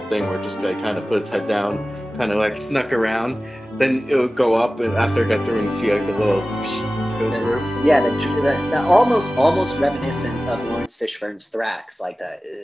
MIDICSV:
0, 0, Header, 1, 11, 480
1, 0, Start_track
1, 0, Key_signature, 2, "major"
1, 0, Tempo, 727273
1, 619, Tempo, 787402
1, 1090, Time_signature, 4, 2, 24, 8
1, 2059, Tempo, 766284
1, 3019, Key_signature, 1, "major"
1, 3019, Tempo, 651466
1, 5899, Tempo, 634249
1, 7501, End_track
2, 0, Start_track
2, 0, Title_t, "Flute"
2, 0, Program_c, 0, 73
2, 3029, Note_on_c, 0, 86, 42
2, 3999, Note_on_c, 0, 84, 46
2, 4010, Note_off_c, 0, 86, 0
2, 4928, Note_off_c, 0, 84, 0
2, 4933, Note_on_c, 0, 83, 45
2, 7501, Note_off_c, 0, 83, 0
2, 7501, End_track
3, 0, Start_track
3, 0, Title_t, "Violin section"
3, 0, Program_c, 1, 48
3, 3022, Note_on_c, 1, 74, 61
3, 3478, Note_off_c, 1, 74, 0
3, 3514, Note_on_c, 1, 76, 57
3, 3995, Note_on_c, 1, 78, 66
3, 3997, Note_off_c, 1, 76, 0
3, 4694, Note_on_c, 1, 81, 64
3, 4700, Note_off_c, 1, 78, 0
3, 4929, Note_on_c, 1, 83, 75
3, 4932, Note_off_c, 1, 81, 0
3, 5656, Note_off_c, 1, 83, 0
3, 5660, Note_on_c, 1, 79, 62
3, 5884, Note_off_c, 1, 79, 0
3, 5893, Note_on_c, 1, 79, 73
3, 6602, Note_off_c, 1, 79, 0
3, 6619, Note_on_c, 1, 74, 62
3, 6859, Note_off_c, 1, 74, 0
3, 6859, Note_on_c, 1, 71, 66
3, 7329, Note_off_c, 1, 71, 0
3, 7341, Note_on_c, 1, 74, 65
3, 7501, Note_off_c, 1, 74, 0
3, 7501, End_track
4, 0, Start_track
4, 0, Title_t, "French horn section"
4, 0, Program_c, 2, 60
4, 3029, Note_on_c, 2, 69, 51
4, 3251, Note_off_c, 2, 69, 0
4, 3279, Note_on_c, 2, 67, 40
4, 3996, Note_on_c, 2, 66, 48
4, 4002, Note_off_c, 2, 67, 0
4, 4232, Note_off_c, 2, 66, 0
4, 4232, Note_on_c, 2, 64, 44
4, 4460, Note_on_c, 2, 66, 49
4, 4465, Note_off_c, 2, 64, 0
4, 4933, Note_off_c, 2, 66, 0
4, 4943, Note_on_c, 2, 67, 49
4, 5410, Note_off_c, 2, 67, 0
4, 5416, Note_on_c, 2, 69, 52
4, 5660, Note_off_c, 2, 69, 0
4, 5662, Note_on_c, 2, 71, 61
4, 6861, Note_off_c, 2, 71, 0
4, 6868, Note_on_c, 2, 67, 53
4, 7343, Note_off_c, 2, 67, 0
4, 7344, Note_on_c, 2, 69, 55
4, 7501, Note_off_c, 2, 69, 0
4, 7501, End_track
5, 0, Start_track
5, 0, Title_t, "Oboe"
5, 0, Program_c, 3, 68
5, 3021, Note_on_c, 3, 67, 46
5, 3991, Note_on_c, 3, 66, 47
5, 4003, Note_off_c, 3, 67, 0
5, 4929, Note_off_c, 3, 66, 0
5, 4934, Note_on_c, 3, 67, 47
5, 7501, Note_off_c, 3, 67, 0
5, 7501, End_track
6, 0, Start_track
6, 0, Title_t, "Violin section"
6, 0, Program_c, 4, 48
6, 3255, Note_on_c, 4, 62, 40
6, 3257, Note_on_c, 4, 71, 40
6, 3737, Note_off_c, 4, 62, 0
6, 3738, Note_off_c, 4, 71, 0
6, 3755, Note_on_c, 4, 62, 37
6, 3760, Note_on_c, 4, 71, 38
6, 3991, Note_off_c, 4, 62, 0
6, 3994, Note_off_c, 4, 71, 0
6, 3994, Note_on_c, 4, 72, 38
6, 3999, Note_on_c, 4, 60, 40
6, 4226, Note_off_c, 4, 72, 0
6, 4228, Note_off_c, 4, 60, 0
6, 4241, Note_on_c, 4, 60, 39
6, 4242, Note_on_c, 4, 72, 40
6, 4695, Note_off_c, 4, 60, 0
6, 4696, Note_off_c, 4, 72, 0
6, 4705, Note_on_c, 4, 60, 40
6, 4706, Note_on_c, 4, 72, 37
6, 4933, Note_off_c, 4, 60, 0
6, 4934, Note_off_c, 4, 72, 0
6, 5166, Note_on_c, 4, 62, 44
6, 5170, Note_on_c, 4, 71, 40
6, 5646, Note_off_c, 4, 62, 0
6, 5648, Note_off_c, 4, 71, 0
6, 5657, Note_on_c, 4, 71, 42
6, 5661, Note_on_c, 4, 62, 39
6, 6120, Note_off_c, 4, 62, 0
6, 6126, Note_off_c, 4, 71, 0
6, 6129, Note_on_c, 4, 62, 39
6, 6135, Note_on_c, 4, 71, 42
6, 6601, Note_off_c, 4, 71, 0
6, 6605, Note_off_c, 4, 62, 0
6, 6610, Note_on_c, 4, 71, 41
6, 6616, Note_on_c, 4, 62, 40
6, 6845, Note_off_c, 4, 62, 0
6, 6850, Note_off_c, 4, 71, 0
6, 6854, Note_on_c, 4, 62, 39
6, 6858, Note_on_c, 4, 67, 42
6, 7060, Note_off_c, 4, 62, 0
6, 7061, Note_off_c, 4, 67, 0
6, 7069, Note_on_c, 4, 62, 46
6, 7071, Note_on_c, 4, 67, 45
6, 7501, Note_off_c, 4, 62, 0
6, 7501, Note_off_c, 4, 67, 0
6, 7501, End_track
7, 0, Start_track
7, 0, Title_t, "Grand piano"
7, 0, Program_c, 5, 0
7, 0, Control_c, 5, 64, 127
7, 0, Note_on_c, 5, 42, 57
7, 0, Note_on_c, 5, 60, 45
7, 0, Note_on_c, 5, 69, 51
7, 0, Note_on_c, 5, 76, 66
7, 0, Note_on_c, 5, 78, 72
7, 103, Note_off_c, 5, 42, 0
7, 106, Note_off_c, 5, 76, 0
7, 135, Note_on_c, 5, 43, 55
7, 136, Note_on_c, 5, 74, 62
7, 139, Note_off_c, 5, 60, 0
7, 148, Control_c, 5, 64, 0
7, 150, Note_off_c, 5, 69, 0
7, 155, Note_off_c, 5, 78, 0
7, 241, Control_c, 5, 64, 127
7, 379, Note_on_c, 5, 67, 42
7, 380, Note_on_c, 5, 62, 38
7, 597, Note_off_c, 5, 67, 0
7, 598, Note_off_c, 5, 62, 0
7, 604, Note_off_c, 5, 43, 0
7, 620, Note_on_c, 5, 45, 46
7, 630, Control_c, 5, 64, 0
7, 730, Control_c, 5, 64, 127
7, 826, Note_off_c, 5, 74, 0
7, 851, Note_on_c, 5, 61, 32
7, 851, Note_on_c, 5, 73, 46
7, 853, Note_on_c, 5, 67, 36
7, 1067, Note_off_c, 5, 61, 0
7, 1068, Note_off_c, 5, 67, 0
7, 1074, Note_off_c, 5, 73, 0
7, 1077, Note_off_c, 5, 45, 0
7, 1084, Note_on_c, 5, 73, 51
7, 1098, Note_on_c, 5, 38, 41
7, 1102, Control_c, 5, 64, 0
7, 1209, Control_c, 5, 64, 127
7, 1341, Note_on_c, 5, 57, 29
7, 1550, Note_off_c, 5, 73, 0
7, 1576, Note_on_c, 5, 74, 35
7, 1592, Note_on_c, 5, 66, 31
7, 1727, Note_off_c, 5, 57, 0
7, 1833, Note_on_c, 5, 57, 25
7, 1972, Note_off_c, 5, 66, 0
7, 2039, Note_off_c, 5, 38, 0
7, 2072, Note_on_c, 5, 45, 29
7, 2212, Note_off_c, 5, 57, 0
7, 2316, Note_on_c, 5, 57, 25
7, 2455, Note_off_c, 5, 45, 0
7, 2521, Note_off_c, 5, 74, 0
7, 2556, Note_on_c, 5, 66, 29
7, 2700, Note_off_c, 5, 57, 0
7, 2805, Note_on_c, 5, 57, 28
7, 2938, Note_off_c, 5, 66, 0
7, 3027, Note_off_c, 5, 57, 0
7, 3033, Control_c, 5, 64, 0
7, 3042, Note_on_c, 5, 43, 49
7, 3156, Note_on_c, 5, 62, 36
7, 3161, Control_c, 5, 64, 127
7, 3287, Note_on_c, 5, 59, 39
7, 3343, Note_off_c, 5, 62, 0
7, 3409, Note_on_c, 5, 67, 41
7, 3469, Note_off_c, 5, 59, 0
7, 3533, Note_on_c, 5, 59, 42
7, 3592, Note_off_c, 5, 67, 0
7, 3635, Note_on_c, 5, 62, 41
7, 3716, Note_off_c, 5, 59, 0
7, 3765, Note_on_c, 5, 71, 38
7, 3828, Note_off_c, 5, 62, 0
7, 3874, Note_on_c, 5, 62, 40
7, 3953, Note_off_c, 5, 71, 0
7, 3976, Note_off_c, 5, 43, 0
7, 3994, Note_off_c, 5, 62, 0
7, 4006, Control_c, 5, 64, 0
7, 4006, Note_on_c, 5, 45, 48
7, 4107, Note_on_c, 5, 60, 39
7, 4134, Control_c, 5, 64, 127
7, 4237, Note_on_c, 5, 57, 38
7, 4298, Note_off_c, 5, 60, 0
7, 4364, Note_on_c, 5, 66, 41
7, 4421, Note_off_c, 5, 57, 0
7, 4483, Note_on_c, 5, 60, 42
7, 4543, Note_off_c, 5, 66, 0
7, 4589, Note_on_c, 5, 57, 40
7, 4661, Note_off_c, 5, 60, 0
7, 4709, Note_on_c, 5, 72, 44
7, 4774, Note_off_c, 5, 57, 0
7, 4816, Note_on_c, 5, 60, 37
7, 4893, Note_off_c, 5, 72, 0
7, 4913, Note_off_c, 5, 45, 0
7, 4931, Note_on_c, 5, 43, 51
7, 4934, Note_off_c, 5, 60, 0
7, 4948, Control_c, 5, 64, 0
7, 5057, Note_on_c, 5, 62, 39
7, 5074, Control_c, 5, 64, 127
7, 5175, Note_on_c, 5, 59, 41
7, 5246, Note_off_c, 5, 62, 0
7, 5289, Note_on_c, 5, 67, 45
7, 5367, Note_off_c, 5, 59, 0
7, 5407, Note_on_c, 5, 59, 44
7, 5487, Note_off_c, 5, 67, 0
7, 5532, Note_on_c, 5, 62, 44
7, 5607, Note_off_c, 5, 59, 0
7, 5658, Note_on_c, 5, 71, 44
7, 5729, Note_off_c, 5, 62, 0
7, 5773, Note_on_c, 5, 62, 44
7, 5851, Note_off_c, 5, 71, 0
7, 5868, Note_off_c, 5, 43, 0
7, 5892, Note_on_c, 5, 50, 42
7, 5969, Note_off_c, 5, 62, 0
7, 6021, Note_on_c, 5, 62, 41
7, 6089, Note_off_c, 5, 50, 0
7, 6142, Note_on_c, 5, 59, 41
7, 6213, Note_off_c, 5, 62, 0
7, 6271, Note_on_c, 5, 67, 43
7, 6333, Note_off_c, 5, 59, 0
7, 6383, Note_on_c, 5, 59, 43
7, 6457, Note_off_c, 5, 67, 0
7, 6504, Note_on_c, 5, 62, 45
7, 6574, Note_off_c, 5, 59, 0
7, 6628, Note_on_c, 5, 71, 51
7, 6695, Note_off_c, 5, 62, 0
7, 6743, Note_on_c, 5, 62, 43
7, 6816, Note_off_c, 5, 71, 0
7, 6861, Note_off_c, 5, 62, 0
7, 6862, Note_on_c, 5, 40, 58
7, 6872, Control_c, 5, 64, 0
7, 6974, Control_c, 5, 64, 127
7, 6982, Note_on_c, 5, 62, 43
7, 7106, Note_on_c, 5, 59, 44
7, 7172, Note_off_c, 5, 62, 0
7, 7234, Note_on_c, 5, 67, 48
7, 7294, Note_off_c, 5, 59, 0
7, 7360, Note_on_c, 5, 59, 49
7, 7419, Note_off_c, 5, 67, 0
7, 7471, Note_on_c, 5, 62, 47
7, 7501, Note_off_c, 5, 40, 0
7, 7501, Note_off_c, 5, 59, 0
7, 7501, Note_off_c, 5, 62, 0
7, 7501, End_track
8, 0, Start_track
8, 0, Title_t, "Clarinet"
8, 0, Program_c, 6, 71
8, 3036, Note_on_c, 6, 59, 44
8, 4002, Note_on_c, 6, 60, 43
8, 4013, Note_off_c, 6, 59, 0
8, 4921, Note_off_c, 6, 60, 0
8, 4925, Note_on_c, 6, 62, 49
8, 7501, Note_off_c, 6, 62, 0
8, 7501, End_track
9, 0, Start_track
9, 0, Title_t, "Viola section"
9, 0, Program_c, 7, 48
9, 0, Note_on_c, 7, 57, 44
9, 0, Note_on_c, 7, 72, 53
9, 105, Note_off_c, 7, 72, 0
9, 117, Note_on_c, 7, 70, 51
9, 122, Note_on_c, 7, 50, 48
9, 125, Note_off_c, 7, 57, 0
9, 231, Note_on_c, 7, 55, 42
9, 239, Note_off_c, 7, 50, 0
9, 355, Note_on_c, 7, 58, 44
9, 363, Note_off_c, 7, 55, 0
9, 483, Note_on_c, 7, 62, 39
9, 486, Note_off_c, 7, 58, 0
9, 605, Note_on_c, 7, 67, 40
9, 609, Note_on_c, 7, 52, 36
9, 610, Note_off_c, 7, 70, 0
9, 613, Note_off_c, 7, 62, 0
9, 721, Note_off_c, 7, 52, 0
9, 724, Note_on_c, 7, 55, 37
9, 846, Note_off_c, 7, 55, 0
9, 846, Note_on_c, 7, 57, 36
9, 965, Note_on_c, 7, 61, 32
9, 967, Note_off_c, 7, 57, 0
9, 1078, Note_on_c, 7, 50, 36
9, 1082, Note_on_c, 7, 66, 34
9, 1084, Note_off_c, 7, 67, 0
9, 1088, Note_off_c, 7, 61, 0
9, 1197, Note_off_c, 7, 50, 0
9, 1212, Note_on_c, 7, 54, 31
9, 1320, Note_on_c, 7, 57, 29
9, 1334, Note_off_c, 7, 54, 0
9, 1440, Note_on_c, 7, 54, 29
9, 1449, Note_off_c, 7, 57, 0
9, 1525, Note_off_c, 7, 66, 0
9, 1565, Note_on_c, 7, 66, 43
9, 1570, Note_off_c, 7, 54, 0
9, 2029, Note_off_c, 7, 66, 0
9, 2052, Note_on_c, 7, 64, 37
9, 2543, Note_off_c, 7, 64, 0
9, 2544, Note_on_c, 7, 62, 30
9, 3018, Note_off_c, 7, 62, 0
9, 3255, Note_on_c, 7, 55, 42
9, 3258, Note_on_c, 7, 59, 38
9, 3737, Note_off_c, 7, 55, 0
9, 3739, Note_off_c, 7, 59, 0
9, 3756, Note_on_c, 7, 55, 40
9, 3760, Note_on_c, 7, 59, 38
9, 3992, Note_off_c, 7, 55, 0
9, 3993, Note_off_c, 7, 59, 0
9, 4011, Note_on_c, 7, 54, 38
9, 4012, Note_on_c, 7, 57, 41
9, 4231, Note_off_c, 7, 54, 0
9, 4232, Note_off_c, 7, 57, 0
9, 4240, Note_on_c, 7, 54, 42
9, 4241, Note_on_c, 7, 57, 39
9, 4690, Note_off_c, 7, 54, 0
9, 4692, Note_off_c, 7, 57, 0
9, 4699, Note_on_c, 7, 54, 39
9, 4701, Note_on_c, 7, 57, 41
9, 4930, Note_off_c, 7, 54, 0
9, 4931, Note_off_c, 7, 57, 0
9, 5164, Note_on_c, 7, 55, 43
9, 5165, Note_on_c, 7, 59, 42
9, 5640, Note_off_c, 7, 55, 0
9, 5646, Note_off_c, 7, 59, 0
9, 5649, Note_on_c, 7, 55, 42
9, 5653, Note_on_c, 7, 59, 45
9, 6122, Note_off_c, 7, 55, 0
9, 6123, Note_off_c, 7, 59, 0
9, 6131, Note_on_c, 7, 55, 44
9, 6133, Note_on_c, 7, 59, 44
9, 6597, Note_off_c, 7, 59, 0
9, 6601, Note_off_c, 7, 55, 0
9, 6606, Note_on_c, 7, 59, 40
9, 6610, Note_on_c, 7, 55, 43
9, 6839, Note_off_c, 7, 55, 0
9, 6840, Note_off_c, 7, 59, 0
9, 6848, Note_on_c, 7, 55, 46
9, 6849, Note_on_c, 7, 59, 45
9, 7080, Note_off_c, 7, 55, 0
9, 7081, Note_off_c, 7, 59, 0
9, 7089, Note_on_c, 7, 55, 44
9, 7090, Note_on_c, 7, 59, 43
9, 7501, Note_off_c, 7, 55, 0
9, 7501, Note_off_c, 7, 59, 0
9, 7501, End_track
10, 0, Start_track
10, 0, Title_t, "Cello section"
10, 0, Program_c, 8, 48
10, 134, Note_on_c, 8, 43, 60
10, 518, Note_off_c, 8, 43, 0
10, 616, Note_on_c, 8, 45, 48
10, 992, Note_off_c, 8, 45, 0
10, 1086, Note_on_c, 8, 50, 39
10, 1478, Note_off_c, 8, 50, 0
10, 2059, Note_on_c, 8, 45, 37
10, 2448, Note_off_c, 8, 45, 0
10, 3021, Note_on_c, 8, 43, 49
10, 3450, Note_off_c, 8, 43, 0
10, 3515, Note_on_c, 8, 43, 47
10, 3941, Note_off_c, 8, 43, 0
10, 3999, Note_on_c, 8, 45, 50
10, 4412, Note_off_c, 8, 45, 0
10, 4470, Note_on_c, 8, 45, 48
10, 4882, Note_off_c, 8, 45, 0
10, 4939, Note_on_c, 8, 43, 50
10, 5359, Note_off_c, 8, 43, 0
10, 5416, Note_on_c, 8, 43, 48
10, 5844, Note_off_c, 8, 43, 0
10, 5901, Note_on_c, 8, 43, 55
10, 6324, Note_off_c, 8, 43, 0
10, 6379, Note_on_c, 8, 43, 51
10, 6803, Note_off_c, 8, 43, 0
10, 6861, Note_on_c, 8, 40, 52
10, 7282, Note_off_c, 8, 40, 0
10, 7336, Note_on_c, 8, 40, 52
10, 7501, Note_off_c, 8, 40, 0
10, 7501, End_track
11, 0, Start_track
11, 0, Title_t, "Double bass section"
11, 0, Program_c, 10, 48
11, 3016, Note_on_c, 10, 31, 51
11, 3447, Note_off_c, 10, 31, 0
11, 3501, Note_on_c, 10, 31, 48
11, 3934, Note_off_c, 10, 31, 0
11, 3991, Note_on_c, 10, 33, 51
11, 4408, Note_off_c, 10, 33, 0
11, 4455, Note_on_c, 10, 33, 49
11, 4875, Note_off_c, 10, 33, 0
11, 4933, Note_on_c, 10, 31, 51
11, 5356, Note_off_c, 10, 31, 0
11, 5410, Note_on_c, 10, 31, 51
11, 5840, Note_off_c, 10, 31, 0
11, 5891, Note_on_c, 10, 31, 55
11, 6319, Note_off_c, 10, 31, 0
11, 6383, Note_on_c, 10, 31, 54
11, 6805, Note_off_c, 10, 31, 0
11, 6860, Note_on_c, 10, 28, 57
11, 7282, Note_off_c, 10, 28, 0
11, 7340, Note_on_c, 10, 28, 55
11, 7501, Note_off_c, 10, 28, 0
11, 7501, End_track
0, 0, End_of_file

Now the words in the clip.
thing where it just like kind of put its head down, kind of like snuck around. Then it would go up, and after it got through, and you see like the little go The- through. Yeah, the, the, the almost almost reminiscent of Laurence Fishburne's Thrax, like the.